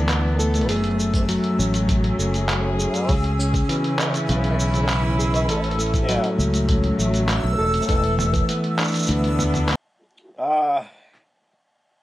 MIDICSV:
0, 0, Header, 1, 6, 480
1, 0, Start_track
1, 0, Tempo, 600000
1, 552, Time_signature, 4, 2, 24, 8
1, 7806, End_track
2, 0, Start_track
2, 0, Title_t, "Synth texture"
2, 0, Program_c, 0, 99
2, 0, Note_on_c, 0, 88, 74
2, 7806, Note_off_c, 0, 88, 0
2, 7806, End_track
3, 0, Start_track
3, 0, Title_t, "Steel-string acoustic guitar"
3, 0, Program_c, 1, 25
3, 0, Note_on_c, 1, 52, 81
3, 0, Note_on_c, 1, 62, 53
3, 0, Note_on_c, 1, 69, 59
3, 69, Note_on_c, 1, 59, 58
3, 307, Note_off_c, 1, 69, 0
3, 311, Note_on_c, 1, 69, 65
3, 549, Note_on_c, 1, 42, 73
3, 551, Note_off_c, 1, 69, 0
3, 554, Note_on_c, 1, 68, 62
3, 598, Note_off_c, 1, 52, 0
3, 598, Note_off_c, 1, 59, 0
3, 600, Note_off_c, 1, 62, 0
3, 790, Note_on_c, 1, 57, 52
3, 1030, Note_on_c, 1, 54, 67
3, 1271, Note_on_c, 1, 61, 56
3, 1501, Note_off_c, 1, 42, 0
3, 1510, Note_on_c, 1, 42, 83
3, 1739, Note_off_c, 1, 57, 0
3, 1749, Note_on_c, 1, 57, 54
3, 1981, Note_off_c, 1, 54, 0
3, 1990, Note_on_c, 1, 54, 61
3, 2225, Note_off_c, 1, 68, 0
3, 2228, Note_on_c, 1, 68, 59
3, 2470, Note_on_c, 1, 49, 78
3, 2472, Note_off_c, 1, 68, 0
3, 2476, Note_on_c, 1, 68, 61
3, 2518, Note_off_c, 1, 57, 0
3, 2519, Note_off_c, 1, 42, 0
3, 2519, Note_off_c, 1, 54, 0
3, 2713, Note_off_c, 1, 61, 0
3, 2713, Note_on_c, 1, 61, 57
3, 2952, Note_on_c, 1, 52, 62
3, 3190, Note_on_c, 1, 64, 57
3, 3420, Note_off_c, 1, 49, 0
3, 3430, Note_on_c, 1, 49, 77
3, 3667, Note_off_c, 1, 61, 0
3, 3670, Note_on_c, 1, 61, 52
3, 3908, Note_off_c, 1, 52, 0
3, 3911, Note_on_c, 1, 52, 62
3, 4141, Note_off_c, 1, 68, 0
3, 4150, Note_on_c, 1, 68, 59
3, 4389, Note_on_c, 1, 45, 76
3, 4390, Note_off_c, 1, 68, 0
3, 4394, Note_on_c, 1, 69, 66
3, 4439, Note_off_c, 1, 49, 0
3, 4624, Note_off_c, 1, 61, 0
3, 4627, Note_on_c, 1, 57, 55
3, 4865, Note_off_c, 1, 52, 0
3, 4868, Note_on_c, 1, 54, 64
3, 4892, Note_off_c, 1, 64, 0
3, 5106, Note_on_c, 1, 61, 56
3, 5338, Note_off_c, 1, 45, 0
3, 5348, Note_on_c, 1, 45, 79
3, 5586, Note_off_c, 1, 57, 0
3, 5589, Note_on_c, 1, 57, 56
3, 5817, Note_off_c, 1, 54, 0
3, 5827, Note_on_c, 1, 54, 58
3, 6064, Note_off_c, 1, 69, 0
3, 6068, Note_on_c, 1, 69, 58
3, 6305, Note_off_c, 1, 54, 0
3, 6308, Note_on_c, 1, 52, 78
3, 6310, Note_off_c, 1, 69, 0
3, 6313, Note_on_c, 1, 69, 65
3, 6357, Note_off_c, 1, 61, 0
3, 6358, Note_off_c, 1, 45, 0
3, 6545, Note_off_c, 1, 57, 0
3, 6548, Note_on_c, 1, 59, 52
3, 6780, Note_off_c, 1, 59, 0
3, 6789, Note_on_c, 1, 59, 69
3, 7028, Note_on_c, 1, 62, 55
3, 7259, Note_off_c, 1, 52, 0
3, 7268, Note_on_c, 1, 52, 75
3, 7499, Note_off_c, 1, 59, 0
3, 7509, Note_on_c, 1, 59, 55
3, 7738, Note_off_c, 1, 59, 0
3, 7748, Note_on_c, 1, 59, 60
3, 7806, Note_off_c, 1, 52, 0
3, 7806, Note_off_c, 1, 59, 0
3, 7806, Note_off_c, 1, 62, 0
3, 7806, Note_off_c, 1, 69, 0
3, 7806, End_track
4, 0, Start_track
4, 0, Title_t, "String quartet"
4, 0, Program_c, 2, 48
4, 0, Note_on_c, 2, 52, 75
4, 0, Note_on_c, 2, 57, 83
4, 0, Note_on_c, 2, 59, 69
4, 0, Note_on_c, 2, 62, 73
4, 548, Note_off_c, 2, 52, 0
4, 548, Note_on_c, 2, 54, 81
4, 550, Note_off_c, 2, 62, 0
4, 950, Note_on_c, 2, 68, 69
4, 1214, Note_on_c, 2, 61, 72
4, 1318, Note_off_c, 2, 59, 0
4, 2470, Note_off_c, 2, 54, 0
4, 2470, Note_on_c, 2, 49, 82
4, 2472, Note_off_c, 2, 57, 0
4, 3340, Note_on_c, 2, 64, 87
4, 4388, Note_on_c, 2, 45, 78
4, 4391, Note_off_c, 2, 49, 0
4, 4392, Note_off_c, 2, 68, 0
4, 5046, Note_on_c, 2, 54, 91
4, 5067, Note_on_c, 2, 57, 73
4, 5162, Note_off_c, 2, 64, 0
4, 6309, Note_off_c, 2, 54, 0
4, 6310, Note_off_c, 2, 45, 0
4, 6310, Note_on_c, 2, 52, 75
4, 6311, Note_off_c, 2, 61, 0
4, 6945, Note_on_c, 2, 59, 77
4, 7174, Note_on_c, 2, 62, 80
4, 7806, Note_off_c, 2, 52, 0
4, 7806, Note_off_c, 2, 57, 0
4, 7806, Note_off_c, 2, 59, 0
4, 7806, Note_off_c, 2, 62, 0
4, 7806, End_track
5, 0, Start_track
5, 0, Title_t, "Fingered electric bass"
5, 0, Program_c, 3, 33
5, 0, Note_on_c, 3, 38, 97
5, 551, Note_off_c, 3, 38, 0
5, 551, Note_on_c, 3, 30, 92
5, 1087, Note_off_c, 3, 30, 0
5, 1272, Note_on_c, 3, 33, 99
5, 1688, Note_off_c, 3, 33, 0
5, 1750, Note_on_c, 3, 30, 69
5, 2286, Note_off_c, 3, 30, 0
5, 2470, Note_on_c, 3, 37, 84
5, 2887, Note_off_c, 3, 37, 0
5, 3432, Note_on_c, 3, 35, 97
5, 4392, Note_off_c, 3, 35, 0
5, 4392, Note_on_c, 3, 33, 91
5, 4927, Note_off_c, 3, 33, 0
5, 5109, Note_on_c, 3, 37, 90
5, 5526, Note_off_c, 3, 37, 0
5, 5589, Note_on_c, 3, 33, 70
5, 5945, Note_off_c, 3, 33, 0
5, 5950, Note_on_c, 3, 35, 78
5, 6030, Note_off_c, 3, 35, 0
5, 6070, Note_on_c, 3, 28, 78
5, 6231, Note_off_c, 3, 28, 0
5, 6309, Note_on_c, 3, 28, 90
5, 6726, Note_off_c, 3, 28, 0
5, 7271, Note_on_c, 3, 38, 90
5, 7806, Note_off_c, 3, 38, 0
5, 7806, End_track
6, 0, Start_track
6, 0, Title_t, "Drums"
6, 71, Note_on_c, 9, 39, 69
6, 71, Note_on_c, 9, 42, 57
6, 78, Note_on_c, 9, 69, 30
6, 151, Note_off_c, 9, 39, 0
6, 151, Note_off_c, 9, 42, 0
6, 158, Note_off_c, 9, 69, 0
6, 317, Note_on_c, 9, 69, 75
6, 397, Note_off_c, 9, 69, 0
6, 431, Note_on_c, 9, 42, 26
6, 438, Note_on_c, 9, 69, 36
6, 491, Note_off_c, 9, 42, 0
6, 491, Note_on_c, 9, 42, 21
6, 518, Note_off_c, 9, 69, 0
6, 551, Note_off_c, 9, 42, 0
6, 551, Note_on_c, 9, 42, 61
6, 558, Note_on_c, 9, 69, 31
6, 611, Note_off_c, 9, 42, 0
6, 611, Note_on_c, 9, 42, 16
6, 638, Note_off_c, 9, 69, 0
6, 670, Note_off_c, 9, 42, 0
6, 670, Note_on_c, 9, 42, 30
6, 750, Note_off_c, 9, 42, 0
6, 796, Note_on_c, 9, 69, 76
6, 876, Note_off_c, 9, 69, 0
6, 910, Note_on_c, 9, 36, 85
6, 910, Note_on_c, 9, 42, 39
6, 916, Note_on_c, 9, 69, 39
6, 990, Note_off_c, 9, 36, 0
6, 990, Note_off_c, 9, 42, 0
6, 996, Note_off_c, 9, 69, 0
6, 1030, Note_on_c, 9, 42, 60
6, 1037, Note_on_c, 9, 69, 29
6, 1110, Note_off_c, 9, 42, 0
6, 1117, Note_off_c, 9, 69, 0
6, 1150, Note_on_c, 9, 42, 30
6, 1230, Note_off_c, 9, 42, 0
6, 1277, Note_on_c, 9, 69, 72
6, 1357, Note_off_c, 9, 69, 0
6, 1391, Note_on_c, 9, 42, 41
6, 1398, Note_on_c, 9, 69, 41
6, 1471, Note_off_c, 9, 42, 0
6, 1478, Note_off_c, 9, 69, 0
6, 1510, Note_on_c, 9, 36, 95
6, 1511, Note_on_c, 9, 42, 63
6, 1517, Note_on_c, 9, 69, 32
6, 1590, Note_off_c, 9, 36, 0
6, 1591, Note_off_c, 9, 42, 0
6, 1597, Note_off_c, 9, 69, 0
6, 1632, Note_on_c, 9, 42, 26
6, 1712, Note_off_c, 9, 42, 0
6, 1757, Note_on_c, 9, 69, 73
6, 1837, Note_off_c, 9, 69, 0
6, 1872, Note_on_c, 9, 42, 30
6, 1879, Note_on_c, 9, 69, 39
6, 1952, Note_off_c, 9, 42, 0
6, 1959, Note_off_c, 9, 69, 0
6, 1992, Note_on_c, 9, 39, 73
6, 1992, Note_on_c, 9, 42, 57
6, 1999, Note_on_c, 9, 69, 30
6, 2072, Note_off_c, 9, 39, 0
6, 2072, Note_off_c, 9, 42, 0
6, 2079, Note_off_c, 9, 69, 0
6, 2238, Note_on_c, 9, 69, 70
6, 2318, Note_off_c, 9, 69, 0
6, 2352, Note_on_c, 9, 42, 26
6, 2359, Note_on_c, 9, 69, 40
6, 2432, Note_off_c, 9, 42, 0
6, 2439, Note_off_c, 9, 69, 0
6, 2470, Note_on_c, 9, 36, 113
6, 2472, Note_on_c, 9, 42, 61
6, 2479, Note_on_c, 9, 69, 33
6, 2550, Note_off_c, 9, 36, 0
6, 2552, Note_off_c, 9, 42, 0
6, 2559, Note_off_c, 9, 69, 0
6, 2593, Note_on_c, 9, 42, 27
6, 2673, Note_off_c, 9, 42, 0
6, 2719, Note_on_c, 9, 69, 76
6, 2799, Note_off_c, 9, 69, 0
6, 2830, Note_on_c, 9, 36, 99
6, 2832, Note_on_c, 9, 42, 36
6, 2839, Note_on_c, 9, 69, 36
6, 2910, Note_off_c, 9, 36, 0
6, 2912, Note_off_c, 9, 42, 0
6, 2919, Note_off_c, 9, 69, 0
6, 2954, Note_on_c, 9, 42, 55
6, 2961, Note_on_c, 9, 69, 31
6, 3034, Note_off_c, 9, 42, 0
6, 3041, Note_off_c, 9, 69, 0
6, 3074, Note_on_c, 9, 42, 27
6, 3154, Note_off_c, 9, 42, 0
6, 3192, Note_on_c, 9, 39, 72
6, 3199, Note_on_c, 9, 69, 78
6, 3272, Note_off_c, 9, 39, 0
6, 3279, Note_off_c, 9, 69, 0
6, 3313, Note_on_c, 9, 42, 36
6, 3320, Note_on_c, 9, 69, 43
6, 3393, Note_off_c, 9, 42, 0
6, 3400, Note_off_c, 9, 69, 0
6, 3433, Note_on_c, 9, 42, 57
6, 3440, Note_on_c, 9, 69, 31
6, 3513, Note_off_c, 9, 42, 0
6, 3520, Note_off_c, 9, 69, 0
6, 3552, Note_on_c, 9, 42, 26
6, 3632, Note_off_c, 9, 42, 0
6, 3678, Note_on_c, 9, 69, 80
6, 3758, Note_off_c, 9, 69, 0
6, 3791, Note_on_c, 9, 42, 29
6, 3798, Note_on_c, 9, 69, 43
6, 3871, Note_off_c, 9, 42, 0
6, 3878, Note_off_c, 9, 69, 0
6, 3911, Note_on_c, 9, 39, 75
6, 3911, Note_on_c, 9, 42, 59
6, 3918, Note_on_c, 9, 69, 31
6, 3991, Note_off_c, 9, 39, 0
6, 3991, Note_off_c, 9, 42, 0
6, 3998, Note_off_c, 9, 69, 0
6, 4157, Note_on_c, 9, 69, 76
6, 4237, Note_off_c, 9, 69, 0
6, 4271, Note_on_c, 9, 42, 27
6, 4278, Note_on_c, 9, 69, 42
6, 4351, Note_off_c, 9, 42, 0
6, 4358, Note_off_c, 9, 69, 0
6, 4390, Note_on_c, 9, 42, 59
6, 4397, Note_on_c, 9, 69, 33
6, 4470, Note_off_c, 9, 42, 0
6, 4477, Note_off_c, 9, 69, 0
6, 4510, Note_on_c, 9, 42, 24
6, 4570, Note_off_c, 9, 42, 0
6, 4570, Note_on_c, 9, 42, 21
6, 4630, Note_off_c, 9, 42, 0
6, 4630, Note_on_c, 9, 42, 17
6, 4637, Note_on_c, 9, 69, 73
6, 4690, Note_off_c, 9, 42, 0
6, 4690, Note_on_c, 9, 42, 14
6, 4717, Note_off_c, 9, 69, 0
6, 4749, Note_off_c, 9, 42, 0
6, 4749, Note_on_c, 9, 36, 91
6, 4749, Note_on_c, 9, 42, 37
6, 4756, Note_on_c, 9, 69, 40
6, 4829, Note_off_c, 9, 36, 0
6, 4829, Note_off_c, 9, 42, 0
6, 4836, Note_off_c, 9, 69, 0
6, 4869, Note_on_c, 9, 42, 59
6, 4876, Note_on_c, 9, 69, 32
6, 4949, Note_off_c, 9, 42, 0
6, 4956, Note_off_c, 9, 69, 0
6, 4991, Note_on_c, 9, 42, 28
6, 5071, Note_off_c, 9, 42, 0
6, 5117, Note_on_c, 9, 69, 71
6, 5197, Note_off_c, 9, 69, 0
6, 5230, Note_on_c, 9, 42, 40
6, 5237, Note_on_c, 9, 69, 43
6, 5310, Note_off_c, 9, 42, 0
6, 5317, Note_off_c, 9, 69, 0
6, 5350, Note_on_c, 9, 36, 98
6, 5350, Note_on_c, 9, 42, 57
6, 5356, Note_on_c, 9, 69, 31
6, 5430, Note_off_c, 9, 36, 0
6, 5430, Note_off_c, 9, 42, 0
6, 5436, Note_off_c, 9, 69, 0
6, 5470, Note_on_c, 9, 42, 27
6, 5550, Note_off_c, 9, 42, 0
6, 5596, Note_on_c, 9, 69, 70
6, 5676, Note_off_c, 9, 69, 0
6, 5710, Note_on_c, 9, 42, 28
6, 5717, Note_on_c, 9, 69, 41
6, 5790, Note_off_c, 9, 42, 0
6, 5797, Note_off_c, 9, 69, 0
6, 5831, Note_on_c, 9, 39, 66
6, 5831, Note_on_c, 9, 42, 60
6, 5838, Note_on_c, 9, 69, 31
6, 5911, Note_off_c, 9, 39, 0
6, 5911, Note_off_c, 9, 42, 0
6, 5918, Note_off_c, 9, 69, 0
6, 6191, Note_on_c, 9, 42, 27
6, 6256, Note_on_c, 9, 69, 41
6, 6271, Note_off_c, 9, 42, 0
6, 6309, Note_on_c, 9, 36, 112
6, 6310, Note_on_c, 9, 42, 57
6, 6317, Note_off_c, 9, 69, 0
6, 6317, Note_on_c, 9, 69, 28
6, 6389, Note_off_c, 9, 36, 0
6, 6390, Note_off_c, 9, 42, 0
6, 6397, Note_off_c, 9, 69, 0
6, 6430, Note_on_c, 9, 42, 27
6, 6510, Note_off_c, 9, 42, 0
6, 6550, Note_on_c, 9, 45, 71
6, 6557, Note_on_c, 9, 69, 70
6, 6630, Note_off_c, 9, 45, 0
6, 6637, Note_off_c, 9, 69, 0
6, 6669, Note_on_c, 9, 36, 96
6, 6670, Note_on_c, 9, 42, 35
6, 6677, Note_on_c, 9, 69, 39
6, 6749, Note_off_c, 9, 36, 0
6, 6750, Note_off_c, 9, 42, 0
6, 6757, Note_off_c, 9, 69, 0
6, 6791, Note_on_c, 9, 42, 59
6, 6798, Note_on_c, 9, 69, 28
6, 6871, Note_off_c, 9, 42, 0
6, 6878, Note_off_c, 9, 69, 0
6, 6912, Note_on_c, 9, 42, 25
6, 6992, Note_off_c, 9, 42, 0
6, 7031, Note_on_c, 9, 39, 74
6, 7038, Note_on_c, 9, 69, 34
6, 7069, Note_off_c, 9, 69, 0
6, 7069, Note_on_c, 9, 69, 39
6, 7100, Note_off_c, 9, 69, 0
6, 7100, Note_on_c, 9, 69, 40
6, 7111, Note_off_c, 9, 39, 0
6, 7130, Note_off_c, 9, 69, 0
6, 7130, Note_on_c, 9, 69, 44
6, 7152, Note_on_c, 9, 42, 39
6, 7159, Note_off_c, 9, 69, 0
6, 7159, Note_on_c, 9, 69, 49
6, 7189, Note_off_c, 9, 69, 0
6, 7189, Note_on_c, 9, 69, 54
6, 7218, Note_off_c, 9, 69, 0
6, 7218, Note_on_c, 9, 69, 57
6, 7232, Note_off_c, 9, 42, 0
6, 7249, Note_off_c, 9, 69, 0
6, 7249, Note_on_c, 9, 69, 60
6, 7270, Note_on_c, 9, 42, 53
6, 7277, Note_off_c, 9, 69, 0
6, 7277, Note_on_c, 9, 69, 29
6, 7350, Note_off_c, 9, 42, 0
6, 7357, Note_off_c, 9, 69, 0
6, 7391, Note_on_c, 9, 42, 25
6, 7471, Note_off_c, 9, 42, 0
6, 7511, Note_on_c, 9, 45, 54
6, 7517, Note_on_c, 9, 69, 76
6, 7591, Note_off_c, 9, 45, 0
6, 7597, Note_off_c, 9, 69, 0
6, 7631, Note_on_c, 9, 42, 26
6, 7631, Note_on_c, 9, 45, 57
6, 7637, Note_on_c, 9, 69, 41
6, 7711, Note_off_c, 9, 42, 0
6, 7711, Note_off_c, 9, 45, 0
6, 7717, Note_off_c, 9, 69, 0
6, 7751, Note_on_c, 9, 39, 68
6, 7751, Note_on_c, 9, 42, 52
6, 7758, Note_on_c, 9, 69, 28
6, 7806, Note_off_c, 9, 39, 0
6, 7806, Note_off_c, 9, 42, 0
6, 7806, Note_off_c, 9, 69, 0
6, 7806, End_track
0, 0, End_of_file